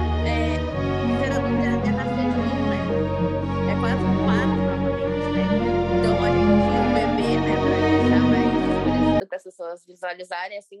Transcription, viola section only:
0.00 0.20 F#4 medium
0.21 0.74 D#4 soft
0.75 1.28 C#4 soft
1.29 1.82 A#3 medium
1.82 2.36 B3 soft
2.36 2.89 C#4 medium
2.89 3.44 D#4 medium
3.44 3.97 C#4 soft
3.98 4.51 D#4 medium
4.53 5.06 C#4 medium
5.06 5.60 D4 medium
5.60 6.13 F4 medium
6.14 6.67 F4 medium
6.68 7.21 D4 medium
7.22 9.20 D#4 medium

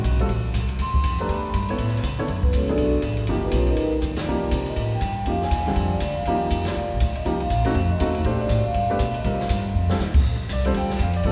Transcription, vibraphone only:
0.81 1.17 C6 loud
1.20 1.29 A#5 loud
1.30 1.67 B5 medium
2.44 2.54 B3 medium
2.44 2.53 B4 medium
2.55 2.69 C#4 medium
2.55 2.69 F#4 medium
2.55 2.69 A4 medium
2.55 2.69 C#5 medium
2.69 2.92 D4 medium
2.69 2.92 F#4 medium
2.69 2.92 A4 medium
2.69 2.92 D5 medium
3.44 3.53 B3 medium
3.44 3.53 F4 medium
3.44 3.54 G4 medium
3.44 3.53 B4 medium
3.55 3.68 C#4 soft
3.55 3.68 C#5 medium
3.70 3.92 D#4 medium
3.70 3.92 A#4 medium
3.70 3.92 B4 medium
3.70 3.92 D#5 medium
4.20 4.51 D5 medium
4.55 4.68 C5 medium
4.69 4.91 D#5 medium
4.94 5.26 G5 loud
5.29 5.42 F5 medium
5.44 5.66 G#5 medium
5.92 6.15 D5 medium
6.17 6.26 F5 medium
6.27 6.64 F5 medium
6.68 6.90 D5 medium
7.16 7.39 D#5 medium
7.41 7.50 F5 medium
7.51 7.88 F5 medium
7.91 8.14 D#5 medium
8.41 8.64 D5 medium
8.66 8.75 F5 medium
8.77 9.13 F5 medium
9.16 9.39 D#5 medium

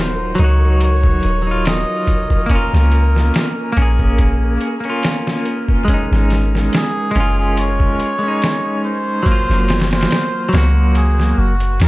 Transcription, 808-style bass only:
0.00 0.35 D#1 medium
0.39 1.20 C#2 medium
1.24 1.84 D#1 medium
2.73 3.31 C#2 medium
3.77 4.57 A#1 medium
6.11 6.69 G#1 medium
7.15 7.96 F#1 medium
9.49 10.07 F#1 medium
10.53 11.34 C#2 medium
11.38 11.79 F#1 medium
11.80 11.87 D#2 medium

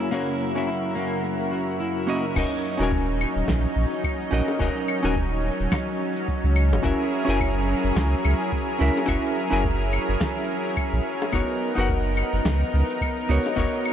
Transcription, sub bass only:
2.36 2.46 D#1 loud
2.80 3.26 D#1 loud
3.36 3.43 D#1 medium
3.48 3.66 A#1 medium
3.76 3.86 A#1 medium
4.32 4.42 A#1 medium
4.60 4.70 D#1 loud
5.04 5.50 D#1 loud
5.60 5.68 D#1 loud
6.44 6.74 C#2 medium
6.72 6.80 F#1 loud
6.84 6.94 F#1 loud
7.28 7.74 F#1 loud
7.84 7.92 F#1 loud
7.96 8.15 C#2 medium
8.25 8.34 C#2 medium
8.81 8.90 C#2 medium
9.08 9.18 F#1 loud
9.52 9.99 F#1 medium
10.09 10.16 F#1 medium
10.93 11.00 A#1 medium
11.33 11.43 F#1 loud
11.78 12.23 F#1 medium
12.33 12.41 F#1 loud
12.45 12.64 C#2 medium
12.74 12.83 C#2 medium
13.29 13.39 C#2 medium
13.57 13.67 F#1 loud

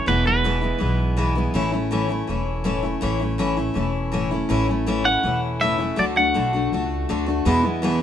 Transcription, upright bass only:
0.07 0.72 E1 medium
0.81 1.46 B1 medium
1.55 2.20 A1 medium
2.29 2.94 E1 medium
3.03 3.68 A1 medium
3.76 4.41 E1 medium
4.50 5.15 A1 medium
5.24 5.89 E1 medium
5.99 6.31 D2 medium
6.37 6.67 B1 medium
6.72 7.04 C#2 medium
7.10 7.41 D2 medium
7.46 8.03 E2 medium

